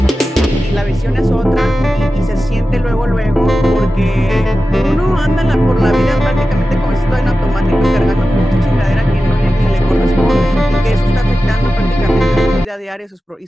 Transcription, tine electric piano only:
0, 0, Header, 1, 2, 480
1, 0, Start_track
1, 0, Key_signature, -1, "minor"
1, 0, Tempo, 545455
1, 418, Time_signature, 4, 2, 24, 8
1, 11130, End_track
2, 0, Start_track
2, 0, Title_t, "Tine electric piano"
2, 0, Program_c, 0, 4
2, 1037, Note_on_c, 0, 65, 61
2, 1038, Note_on_c, 0, 60, 68
2, 1038, Note_on_c, 0, 64, 61
2, 1038, Note_on_c, 0, 69, 74
2, 1221, Note_off_c, 0, 60, 0
2, 1221, Note_off_c, 0, 64, 0
2, 1221, Note_off_c, 0, 65, 0
2, 1221, Note_off_c, 0, 69, 0
2, 1277, Note_on_c, 0, 60, 82
2, 1278, Note_on_c, 0, 64, 78
2, 1278, Note_on_c, 0, 65, 75
2, 1278, Note_on_c, 0, 69, 95
2, 1461, Note_off_c, 0, 60, 0
2, 1461, Note_off_c, 0, 64, 0
2, 1461, Note_off_c, 0, 65, 0
2, 1461, Note_off_c, 0, 69, 0
2, 2957, Note_on_c, 0, 60, 79
2, 2957, Note_on_c, 0, 64, 76
2, 2958, Note_on_c, 0, 65, 74
2, 2958, Note_on_c, 0, 69, 91
2, 3140, Note_off_c, 0, 64, 0
2, 3141, Note_off_c, 0, 60, 0
2, 3141, Note_off_c, 0, 65, 0
2, 3141, Note_off_c, 0, 69, 0
2, 3201, Note_on_c, 0, 60, 80
2, 3201, Note_on_c, 0, 64, 73
2, 3201, Note_on_c, 0, 65, 74
2, 3201, Note_on_c, 0, 69, 86
2, 3298, Note_off_c, 0, 60, 0
2, 3298, Note_off_c, 0, 64, 0
2, 3298, Note_off_c, 0, 65, 0
2, 3298, Note_off_c, 0, 69, 0
2, 4876, Note_on_c, 0, 60, 68
2, 4876, Note_on_c, 0, 64, 61
2, 4876, Note_on_c, 0, 65, 61
2, 4876, Note_on_c, 0, 69, 74
2, 5060, Note_off_c, 0, 60, 0
2, 5060, Note_off_c, 0, 64, 0
2, 5060, Note_off_c, 0, 65, 0
2, 5060, Note_off_c, 0, 69, 0
2, 5119, Note_on_c, 0, 60, 85
2, 5119, Note_on_c, 0, 64, 77
2, 5120, Note_on_c, 0, 65, 78
2, 5120, Note_on_c, 0, 69, 91
2, 5301, Note_off_c, 0, 64, 0
2, 5302, Note_off_c, 0, 60, 0
2, 5302, Note_off_c, 0, 65, 0
2, 5302, Note_off_c, 0, 69, 0
2, 6795, Note_on_c, 0, 65, 75
2, 6796, Note_on_c, 0, 60, 84
2, 6796, Note_on_c, 0, 64, 73
2, 6796, Note_on_c, 0, 69, 93
2, 6979, Note_off_c, 0, 65, 0
2, 6980, Note_off_c, 0, 60, 0
2, 6980, Note_off_c, 0, 64, 0
2, 6980, Note_off_c, 0, 69, 0
2, 7035, Note_on_c, 0, 60, 77
2, 7035, Note_on_c, 0, 65, 70
2, 7035, Note_on_c, 0, 69, 86
2, 7036, Note_on_c, 0, 64, 72
2, 7135, Note_off_c, 0, 60, 0
2, 7135, Note_off_c, 0, 65, 0
2, 7136, Note_off_c, 0, 64, 0
2, 7136, Note_off_c, 0, 69, 0
2, 8716, Note_on_c, 0, 64, 61
2, 8717, Note_on_c, 0, 60, 68
2, 8717, Note_on_c, 0, 65, 63
2, 8717, Note_on_c, 0, 69, 73
2, 8900, Note_off_c, 0, 64, 0
2, 8901, Note_off_c, 0, 60, 0
2, 8901, Note_off_c, 0, 65, 0
2, 8901, Note_off_c, 0, 69, 0
2, 8955, Note_on_c, 0, 60, 83
2, 8956, Note_on_c, 0, 64, 78
2, 8956, Note_on_c, 0, 65, 76
2, 8956, Note_on_c, 0, 69, 93
2, 9140, Note_off_c, 0, 60, 0
2, 9140, Note_off_c, 0, 64, 0
2, 9140, Note_off_c, 0, 65, 0
2, 9140, Note_off_c, 0, 69, 0
2, 10638, Note_on_c, 0, 64, 76
2, 10638, Note_on_c, 0, 69, 89
2, 10639, Note_on_c, 0, 60, 83
2, 10639, Note_on_c, 0, 65, 78
2, 10821, Note_off_c, 0, 64, 0
2, 10821, Note_off_c, 0, 69, 0
2, 10822, Note_off_c, 0, 60, 0
2, 10822, Note_off_c, 0, 65, 0
2, 10880, Note_on_c, 0, 60, 82
2, 10880, Note_on_c, 0, 65, 73
2, 10881, Note_on_c, 0, 64, 72
2, 10881, Note_on_c, 0, 69, 89
2, 10978, Note_off_c, 0, 60, 0
2, 10978, Note_off_c, 0, 64, 0
2, 10978, Note_off_c, 0, 65, 0
2, 10978, Note_off_c, 0, 69, 0
2, 11130, End_track
0, 0, End_of_file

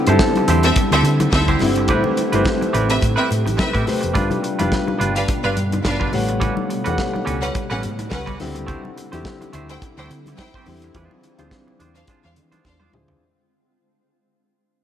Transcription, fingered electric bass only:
0, 0, Header, 1, 2, 480
1, 0, Start_track
1, 0, Key_signature, 0, "minor"
1, 0, Tempo, 566038
1, 1604, Time_signature, 4, 2, 24, 8
1, 12579, End_track
2, 0, Start_track
2, 0, Title_t, "Fingered electric bass"
2, 0, Program_c, 0, 33
2, 63, Note_on_c, 0, 43, 100
2, 145, Note_off_c, 0, 43, 0
2, 406, Note_on_c, 0, 40, 94
2, 597, Note_off_c, 0, 40, 0
2, 775, Note_on_c, 0, 38, 99
2, 860, Note_off_c, 0, 38, 0
2, 875, Note_on_c, 0, 50, 102
2, 1070, Note_off_c, 0, 50, 0
2, 1128, Note_on_c, 0, 38, 92
2, 1318, Note_off_c, 0, 38, 0
2, 1362, Note_on_c, 0, 31, 87
2, 1599, Note_off_c, 0, 31, 0
2, 1599, Note_on_c, 0, 33, 108
2, 1708, Note_off_c, 0, 33, 0
2, 1981, Note_on_c, 0, 31, 101
2, 2064, Note_off_c, 0, 31, 0
2, 2327, Note_on_c, 0, 33, 94
2, 2517, Note_off_c, 0, 33, 0
2, 2565, Note_on_c, 0, 45, 110
2, 2672, Note_off_c, 0, 45, 0
2, 2806, Note_on_c, 0, 45, 95
2, 2913, Note_off_c, 0, 45, 0
2, 2940, Note_on_c, 0, 33, 83
2, 3024, Note_off_c, 0, 33, 0
2, 3178, Note_on_c, 0, 45, 101
2, 3262, Note_off_c, 0, 45, 0
2, 3423, Note_on_c, 0, 29, 92
2, 3522, Note_off_c, 0, 29, 0
2, 3522, Note_on_c, 0, 31, 105
2, 3630, Note_off_c, 0, 31, 0
2, 3905, Note_on_c, 0, 29, 87
2, 3986, Note_off_c, 0, 29, 0
2, 4245, Note_on_c, 0, 31, 100
2, 4436, Note_off_c, 0, 31, 0
2, 4617, Note_on_c, 0, 31, 96
2, 4702, Note_off_c, 0, 31, 0
2, 4721, Note_on_c, 0, 43, 97
2, 4913, Note_off_c, 0, 43, 0
2, 4966, Note_on_c, 0, 31, 79
2, 5156, Note_off_c, 0, 31, 0
2, 5207, Note_on_c, 0, 33, 108
2, 5504, Note_off_c, 0, 33, 0
2, 5823, Note_on_c, 0, 40, 86
2, 5905, Note_off_c, 0, 40, 0
2, 6164, Note_on_c, 0, 37, 101
2, 6355, Note_off_c, 0, 37, 0
2, 6538, Note_on_c, 0, 33, 89
2, 6653, Note_on_c, 0, 45, 92
2, 6666, Note_off_c, 0, 33, 0
2, 6840, Note_off_c, 0, 45, 0
2, 6885, Note_on_c, 0, 37, 80
2, 7075, Note_off_c, 0, 37, 0
2, 7132, Note_on_c, 0, 38, 99
2, 7426, Note_off_c, 0, 38, 0
2, 7741, Note_on_c, 0, 40, 88
2, 7823, Note_off_c, 0, 40, 0
2, 8086, Note_on_c, 0, 38, 89
2, 8275, Note_off_c, 0, 38, 0
2, 8459, Note_on_c, 0, 38, 86
2, 8542, Note_off_c, 0, 38, 0
2, 8569, Note_on_c, 0, 50, 90
2, 8758, Note_off_c, 0, 50, 0
2, 9050, Note_on_c, 0, 40, 95
2, 9238, Note_off_c, 0, 40, 0
2, 9285, Note_on_c, 0, 40, 107
2, 9391, Note_off_c, 0, 40, 0
2, 9657, Note_on_c, 0, 38, 95
2, 9741, Note_off_c, 0, 38, 0
2, 10009, Note_on_c, 0, 40, 94
2, 10197, Note_off_c, 0, 40, 0
2, 10386, Note_on_c, 0, 40, 94
2, 10487, Note_on_c, 0, 52, 88
2, 10500, Note_off_c, 0, 40, 0
2, 10676, Note_off_c, 0, 52, 0
2, 10728, Note_on_c, 0, 40, 81
2, 10917, Note_off_c, 0, 40, 0
2, 10972, Note_on_c, 0, 38, 80
2, 11159, Note_off_c, 0, 38, 0
2, 12579, End_track
0, 0, End_of_file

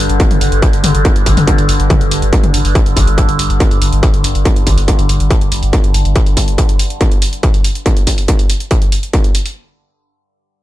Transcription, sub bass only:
0, 0, Header, 1, 2, 480
1, 0, Start_track
1, 0, Tempo, 425532
1, 1183, Time_signature, 4, 2, 24, 8
1, 11980, End_track
2, 0, Start_track
2, 0, Title_t, "Sub bass"
2, 0, Program_c, 0, 38
2, 105, Note_on_c, 0, 31, 79
2, 221, Note_off_c, 0, 31, 0
2, 345, Note_on_c, 0, 31, 71
2, 456, Note_off_c, 0, 31, 0
2, 463, Note_on_c, 0, 31, 99
2, 578, Note_off_c, 0, 31, 0
2, 585, Note_on_c, 0, 31, 78
2, 701, Note_off_c, 0, 31, 0
2, 825, Note_on_c, 0, 31, 76
2, 936, Note_off_c, 0, 31, 0
2, 943, Note_on_c, 0, 31, 97
2, 1058, Note_off_c, 0, 31, 0
2, 1065, Note_on_c, 0, 31, 82
2, 1181, Note_off_c, 0, 31, 0
2, 1305, Note_on_c, 0, 31, 75
2, 1417, Note_off_c, 0, 31, 0
2, 1424, Note_on_c, 0, 31, 102
2, 1538, Note_off_c, 0, 31, 0
2, 1545, Note_on_c, 0, 31, 86
2, 1661, Note_off_c, 0, 31, 0
2, 1785, Note_on_c, 0, 31, 76
2, 1896, Note_off_c, 0, 31, 0
2, 1903, Note_on_c, 0, 31, 98
2, 2019, Note_off_c, 0, 31, 0
2, 2026, Note_on_c, 0, 31, 79
2, 2141, Note_off_c, 0, 31, 0
2, 2265, Note_on_c, 0, 31, 75
2, 2376, Note_off_c, 0, 31, 0
2, 2382, Note_on_c, 0, 31, 99
2, 2498, Note_off_c, 0, 31, 0
2, 2504, Note_on_c, 0, 31, 76
2, 2620, Note_off_c, 0, 31, 0
2, 2745, Note_on_c, 0, 31, 75
2, 2856, Note_off_c, 0, 31, 0
2, 2863, Note_on_c, 0, 31, 98
2, 2978, Note_off_c, 0, 31, 0
2, 2985, Note_on_c, 0, 31, 80
2, 3101, Note_off_c, 0, 31, 0
2, 3226, Note_on_c, 0, 31, 76
2, 3337, Note_off_c, 0, 31, 0
2, 3344, Note_on_c, 0, 31, 102
2, 3459, Note_off_c, 0, 31, 0
2, 3465, Note_on_c, 0, 31, 81
2, 3581, Note_off_c, 0, 31, 0
2, 3706, Note_on_c, 0, 31, 78
2, 3816, Note_off_c, 0, 31, 0
2, 3823, Note_on_c, 0, 31, 97
2, 3939, Note_off_c, 0, 31, 0
2, 3946, Note_on_c, 0, 31, 79
2, 4061, Note_off_c, 0, 31, 0
2, 4186, Note_on_c, 0, 31, 72
2, 4297, Note_off_c, 0, 31, 0
2, 4304, Note_on_c, 0, 31, 96
2, 4420, Note_off_c, 0, 31, 0
2, 4426, Note_on_c, 0, 31, 80
2, 4542, Note_off_c, 0, 31, 0
2, 4666, Note_on_c, 0, 31, 73
2, 4777, Note_off_c, 0, 31, 0
2, 4784, Note_on_c, 0, 31, 101
2, 4899, Note_off_c, 0, 31, 0
2, 4906, Note_on_c, 0, 31, 81
2, 5021, Note_off_c, 0, 31, 0
2, 5146, Note_on_c, 0, 31, 77
2, 5257, Note_off_c, 0, 31, 0
2, 5264, Note_on_c, 0, 31, 102
2, 5379, Note_off_c, 0, 31, 0
2, 5385, Note_on_c, 0, 31, 85
2, 5501, Note_off_c, 0, 31, 0
2, 5626, Note_on_c, 0, 31, 77
2, 5737, Note_off_c, 0, 31, 0
2, 5743, Note_on_c, 0, 31, 94
2, 5859, Note_off_c, 0, 31, 0
2, 5866, Note_on_c, 0, 31, 79
2, 5981, Note_off_c, 0, 31, 0
2, 6106, Note_on_c, 0, 31, 73
2, 6217, Note_off_c, 0, 31, 0
2, 6223, Note_on_c, 0, 31, 97
2, 6340, Note_off_c, 0, 31, 0
2, 6346, Note_on_c, 0, 31, 79
2, 6461, Note_off_c, 0, 31, 0
2, 6587, Note_on_c, 0, 31, 74
2, 6698, Note_off_c, 0, 31, 0
2, 6705, Note_on_c, 0, 31, 95
2, 6820, Note_off_c, 0, 31, 0
2, 6827, Note_on_c, 0, 31, 82
2, 6941, Note_off_c, 0, 31, 0
2, 11980, End_track
0, 0, End_of_file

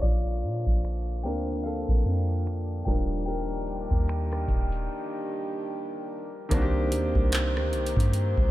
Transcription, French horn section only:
0, 0, Header, 1, 2, 480
1, 0, Start_track
1, 0, Tempo, 810811
1, 15, Time_signature, 4, 2, 24, 8
1, 5036, End_track
2, 0, Start_track
2, 0, Title_t, "French horn section"
2, 0, Program_c, 0, 60
2, 0, Note_on_c, 0, 65, 86
2, 15, Note_on_c, 0, 50, 77
2, 15, Note_on_c, 0, 53, 77
2, 15, Note_on_c, 0, 58, 75
2, 1672, Note_off_c, 0, 65, 0
2, 1678, Note_off_c, 0, 50, 0
2, 1678, Note_off_c, 0, 53, 0
2, 1696, Note_on_c, 0, 51, 85
2, 1696, Note_on_c, 0, 55, 76
2, 1696, Note_on_c, 0, 62, 76
2, 1696, Note_on_c, 0, 67, 88
2, 3755, Note_off_c, 0, 51, 0
2, 3755, Note_off_c, 0, 55, 0
2, 3755, Note_off_c, 0, 58, 0
2, 3755, Note_off_c, 0, 62, 0
2, 3755, Note_off_c, 0, 67, 0
2, 3856, Note_on_c, 0, 51, 80
2, 3856, Note_on_c, 0, 67, 82
2, 3856, Note_on_c, 0, 72, 94
2, 3857, Note_on_c, 0, 58, 80
2, 5036, Note_off_c, 0, 51, 0
2, 5036, Note_off_c, 0, 58, 0
2, 5036, Note_off_c, 0, 67, 0
2, 5036, Note_off_c, 0, 72, 0
2, 5036, End_track
0, 0, End_of_file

